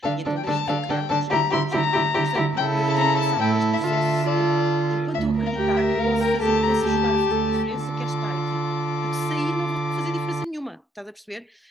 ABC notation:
X:1
M:3/4
L:1/16
Q:1/4=139
K:Dm
V:1 name="Violin"
f3 g a2 f2 g2 a2 | b2 c'2 b6 z2 | g3 a b2 a2 g3 e | e4 d6 z2 |
e3 f g2 e2 f2 g2 | a2 b2 a6 z2 | d'12- | d'12 |]
V:2 name="Violin"
A2 A2 A2 A2 A2 A2 | G2 G2 G2 G2 G2 G2 | A8 A4 | A4 A6 z2 |
z2 B4 B4 B2 | G2 G4 G4 G2 | A12- | A12 |]
V:3 name="Viola"
D2 D2 D2 D2 D2 D2 | E2 E2 E2 E2 E2 E2 | E8 E4 | F4 F6 z2 |
z4 G4 B4 | A4 G4 A2 z2 | F12- | F12 |]
V:4 name="Cello" clef=bass
D,2 D,2 D,2 D,2 D,2 D,2 | D,2 D,2 D,2 D,2 D,2 D,2 | ^C,8 A,,4 | D,8- D,2 z2 |
D,,4 D,,4 D,,4 | D,,4 D,,4 D,,4 | D,12- | D,12 |]